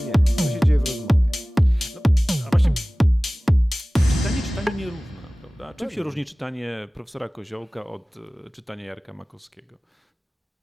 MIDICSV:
0, 0, Header, 1, 4, 480
1, 0, Start_track
1, 0, Tempo, 476190
1, 145, Time_signature, 4, 2, 24, 8
1, 9939, End_track
2, 0, Start_track
2, 0, Title_t, "Ambient pad"
2, 0, Program_c, 0, 92
2, 0, Note_on_c, 0, 57, 80
2, 0, Note_on_c, 0, 58, 93
2, 0, Note_on_c, 0, 65, 86
2, 0, Note_on_c, 0, 74, 84
2, 144, Note_off_c, 0, 58, 0
2, 144, Note_off_c, 0, 74, 0
2, 145, Note_off_c, 0, 57, 0
2, 145, Note_off_c, 0, 65, 0
2, 9939, End_track
3, 0, Start_track
3, 0, Title_t, "Impact"
3, 0, Program_c, 1, 103
3, 3986, Note_on_c, 1, 60, 62
3, 7493, Note_off_c, 1, 60, 0
3, 9939, End_track
4, 0, Start_track
4, 0, Title_t, "Drums"
4, 145, Note_on_c, 9, 36, 102
4, 246, Note_off_c, 9, 36, 0
4, 266, Note_on_c, 9, 46, 58
4, 367, Note_off_c, 9, 46, 0
4, 385, Note_on_c, 9, 45, 92
4, 385, Note_on_c, 9, 46, 92
4, 486, Note_off_c, 9, 45, 0
4, 486, Note_off_c, 9, 46, 0
4, 625, Note_on_c, 9, 36, 105
4, 726, Note_off_c, 9, 36, 0
4, 865, Note_on_c, 9, 46, 94
4, 966, Note_off_c, 9, 46, 0
4, 1105, Note_on_c, 9, 36, 98
4, 1206, Note_off_c, 9, 36, 0
4, 1345, Note_on_c, 9, 46, 90
4, 1446, Note_off_c, 9, 46, 0
4, 1585, Note_on_c, 9, 36, 100
4, 1686, Note_off_c, 9, 36, 0
4, 1825, Note_on_c, 9, 46, 92
4, 1925, Note_off_c, 9, 46, 0
4, 2065, Note_on_c, 9, 36, 106
4, 2166, Note_off_c, 9, 36, 0
4, 2186, Note_on_c, 9, 46, 56
4, 2286, Note_off_c, 9, 46, 0
4, 2305, Note_on_c, 9, 45, 85
4, 2305, Note_on_c, 9, 46, 92
4, 2406, Note_off_c, 9, 45, 0
4, 2406, Note_off_c, 9, 46, 0
4, 2545, Note_on_c, 9, 36, 105
4, 2646, Note_off_c, 9, 36, 0
4, 2665, Note_on_c, 9, 45, 77
4, 2766, Note_off_c, 9, 45, 0
4, 2785, Note_on_c, 9, 46, 92
4, 2886, Note_off_c, 9, 46, 0
4, 3025, Note_on_c, 9, 36, 102
4, 3126, Note_off_c, 9, 36, 0
4, 3265, Note_on_c, 9, 46, 88
4, 3366, Note_off_c, 9, 46, 0
4, 3505, Note_on_c, 9, 36, 102
4, 3606, Note_off_c, 9, 36, 0
4, 3745, Note_on_c, 9, 46, 94
4, 3846, Note_off_c, 9, 46, 0
4, 3985, Note_on_c, 9, 36, 101
4, 3985, Note_on_c, 9, 49, 77
4, 4086, Note_off_c, 9, 36, 0
4, 4086, Note_off_c, 9, 49, 0
4, 4705, Note_on_c, 9, 37, 56
4, 4806, Note_off_c, 9, 37, 0
4, 9939, End_track
0, 0, End_of_file